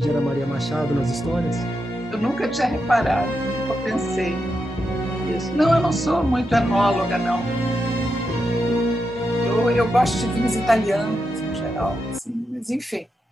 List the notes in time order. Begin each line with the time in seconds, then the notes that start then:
Already playing: A#1 A#2 A#3 A#4 A#5
0.07 A#3 F4 A#4
0.36 A#1 F3 C#4 F4 A#4 C#5 F5
0.66 A#3 F4 A#4
0.96 C#4 A#4 C#5, taiko low
1.24 A#1 F3 A#3 F4 A#4 F5, taiko
1.55 C#4 A#4 C#5
1.83 A#3 F4 A#4
2.13 A#1 C#3 C#4 A#4 C#5
2.43 A#3 F4 A#4
2.71 A#3 C#4 A#4 C#5 A#5, taiko low
3.00 C2 C4 D#4 F#4 C5 C6, taiko
3.29 C4 D#4 D#5
3.60 D#4 F#4 C5
3.88 C2 F#3 C4 D#4 F#4 D#5 F#5
4.18 D#4 F#4 C5
4.48 C4 D#4 D#5, taiko low
4.76 C2 F#3 D#4 F#4 C5 F#5, taiko
5.06 C4 D#4 D#5
5.36 D#4 F#4 C5
5.64 C2 D#3 C4 D#4 D#5, taiko mid
5.93 D#4 F#4 C5, taiko high
6.22 C4 D#4 D#5, taiko low
6.51 A#1 A#2 F3 A#3 F4 C#5 F5, taiko
6.81 C#4 A#4 F5, taiko rim
7.10 C#5
7.14 A#3 F4
7.40 A#1 C4 A#4 C5 F5 C6, taiko rim
7.44 C#4
7.69 A#3 F4 C#5
7.98 A#4 F5, taiko low
8.02 C#4
8.27 A#1 A#3 A#4 C#5 A#5, taiko
8.31 F4
8.56 C#4 F5
8.60 A#4
8.87 A#3 F4 C#5
9.15 A#1 A#3 C#4 A#4 F5 A#5
9.46 A#3 F4 C#5
9.74 F3 C#4 F4 A#4 F5, taiko low
10.03 C2 F#3 D#4 F#4 D#5 F#5, taiko
10.34 C4 F#4 C5
10.62 D#4 D#5
10.92 C2 D#3 C4 D#4 F#4 C5 D#5
11.23 D#4 D#5
11.52 C4 F#4 C5, taiko low
11.81 C2 C3 C4 D#4 C5 D#5, taiko
12.11 C4 F#4 C5